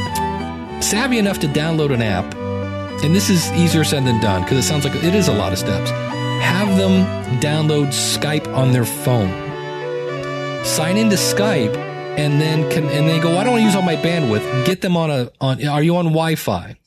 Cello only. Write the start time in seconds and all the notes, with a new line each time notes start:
0.12 E2
0.68 D2
1.23 D2
1.79 D2
2.35 G2
2.90 G2
3.43 G2
3.97 F#2
4.50 F#2
5.04 F#2
5.58 B2
6.12 B2
6.68 G2
7.25 A2
7.84 A2
8.41 A2
8.98 D3
10.09 C#3
10.64 B2
11.73 D3
12.28 C#3
13.90 D3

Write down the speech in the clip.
savvy enough to download an app, and this is easier said than done because it sounds like it is a lot of steps. Have them download Skype on their phone. Sign into Skype and then can and they go, I don't want to use all my bandwidth. Get them on a on are you on Wi-Fi?